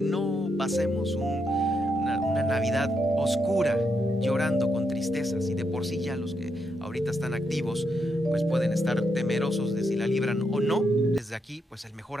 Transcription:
Already playing: D#3 D4 G4
0.08 G3
0.20 D4
0.34 G3
0.45 D4 F4
0.59 G3
0.71 F2 C5
0.84 A3
0.96 A4
1.08 A3
1.21 D4 F5
1.34 A3
1.46 D4 G5
1.54 G5
1.59 A3 G5
1.67 D4 G5
1.74 G5
1.82 A3 G5
1.88 G5
1.96 D4 G5
2.03 G5
2.09 A3 G5
2.22 G2 E5
2.28 E5
2.35 A3 E5
2.41 E5
2.48 A4 E5
2.56 E5
2.61 A3 E5
2.68 E5
2.72 B3 E5
2.82 A3 E5
2.90 E5
2.97 B4 D5
3.04 D5
3.10 A3 D5
3.18 D5
3.22 B3 D5
3.32 D5
3.37 A3 D5
3.47 B4 D5
3.53 D5
3.61 A3 D5
3.72 A#2 A#4
3.85 G3
3.98 G4
4.09 G3
4.22 C4 C5
4.36 G3
4.49 C4 D5
4.62 G3
4.78 C4
4.91 G3
5.05 C4 A#4
5.19 G3
5.30 G2 A4
5.39 A4
5.46 F3 A4
5.54 A4
5.60 F4 A4
5.70 F3 A4
5.77 A4
5.84 B3 A4
5.92 A4
5.99 F3 A4
6.13 B3
6.26 F3
6.40 B3
6.55 F3
6.68 B3
6.81 F3
6.95 D3 A4
7.07 F3
7.22 F4
7.34 F3
7.46 B3 A#4
7.53 A#4
7.60 F3 A#4
7.67 A#4
7.73 C3 A#4
7.81 A#4
7.86 E3 A#4
7.94 A#4
8.00 E4 A#4
8.07 A#4
8.13 E3 A#4
8.25 D4 D5
8.38 E3
8.50 F3 C5
8.63 G3
8.76 E4 B4
8.88 G3 A4
9.01 E4 B4
9.15 G3
9.28 E4 A4
9.41 G3
9.53 E4
9.68 G3
9.80 E4 G4
9.92 G3
10.05 C3 G4
10.17 A3
10.29 G3
10.42 A3
10.54 D#4 G#4
10.61 G#4
10.67 A3 G#4
10.76 G#4
10.81 A#2 G#4
10.90 C4 G#4
10.98 G#4
11.04 F3 G#4
11.13 G#4

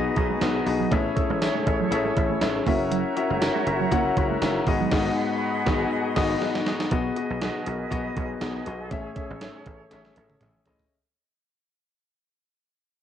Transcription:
Already playing: B2 B3 D#4 F#4 G#4 B4 D#5 F#5 B5
0.16 B1 B3 D#4 F#4 G#4 D#5, muted clean electric guitar stroke, kick, closed hi-hat
0.30 G#3
0.41 B1 G#3 B3 D#4 F#4 G#4 D#5, snare, closed hi-hat, tambourine
0.66 B1 B3 D#4 F#4 G#4 D#5, muted clean electric guitar stroke, open hi-hat
0.80 F#3
0.91 A1 A2 A3 C#4 E4 G#4 A4 C#5 E5, kick, closed hi-hat
1.16 C#4 E4 G#4 A4 E5, muted clean electric guitar stroke, kick, closed hi-hat
1.30 A1 G#3
1.41 C#4 E4 G#4 A4 E5, snare, closed hi-hat, tambourine
1.55 G#3
1.66 A1 C#4 E4 G#4 A4 E5, muted clean electric guitar stroke, kick, closed hi-hat
1.80 F#3
1.91 A1 C#4 E4 G#4 A4 E5, closed hi-hat
2.05 G#3
2.16 A1 C#4 E4 G#4 A4 E5, muted clean electric guitar stroke, kick, closed hi-hat
2.30 A3
2.41 A1 C#4 E4 G#4 A4 E5, snare, closed hi-hat, tambourine
2.66 F#1 A#3 C#4 E4 F#4 A#4 C#5 E5 A#5, kick, open hi-hat
2.91 F#3, closed hi-hat
3.16 C#4 E4 F#4 A#4 E5, muted clean electric guitar stroke, closed hi-hat
3.30 F#1 G#3
3.41 C#4 E4 F#4 A#4 E5, snare, closed hi-hat, tambourine
3.55 G#3
3.66 F#1 C#4 E4 F#4 A#4 E5, muted clean electric guitar stroke, closed hi-hat
3.80 F#3
3.91 F#1 A#3 C#4 E4 F#4 A#4 F#5, kick, closed hi-hat
4.16 F#1 C#4 E4 F#4 A#4 E5, muted clean electric guitar stroke, kick, closed hi-hat
4.30 G#3
4.41 F#1 G#3 C#4 E4 F#4 A#4 E5, snare, closed hi-hat, tambourine
4.67 G#1 G#2 B3 D#4 F#4 G#4 D#5 F#5 B5, muted clean electric guitar stroke, kick, open hi-hat
4.80 F#3
4.92 G#1 G#2 B3 D#4 F#4 G#4 D#5, kick, snare, crash
5.66 G#1 B3 D#4 F#4 G#4 D#5, kick, snare
6.16 G#1 B3 D#4 F#4 G#4 D#5, kick, snare, crash
6.42 snare
6.55 snare
6.66 snare
6.80 snare
6.91 B1 B2 B3 F#4 G#4 B4 D#5, kick, closed hi-hat
7.16 B3 F#4 G#4 D#5, closed hi-hat
7.30 B1
7.41 B3 F#4 G#4 D#5, snare, closed hi-hat
7.66 B1 B3 F#4 G#4 A#4, closed hi-hat
7.90 B1 B3 F#4 G#4 D#5, kick, closed hi-hat
8.15 B1 B3 F#4 G#4 D#5, kick, closed hi-hat
8.41 B1 B3 F#4 G#4 D#5, snare, closed hi-hat
8.66 B1 B3 F#4 G#4 D#5, closed hi-hat
8.91 A1 A2 C#4 G#4 A4 C#5 E5, kick, closed hi-hat
9.16 C#4 G#4 A4 E5, kick, closed hi-hat
9.30 A1
9.41 C#4 G#4 A4 E5, snare, closed hi-hat
9.66 A1 C#4 G#4 A4 E5, kick, closed hi-hat
9.91 A1 C#4 G#4 A4 E5, snare, closed hi-hat
10.05 snare
10.16 A1 C#4 G#4 A4 E5, closed hi-hat
10.30 high tom
10.41 A1 C#4 G#4 A4 E5, closed hi-hat, mid tom
10.65 A1 C#4 G#4 A4 D#5, closed hi-hat, floor tom
10.79 floor tom

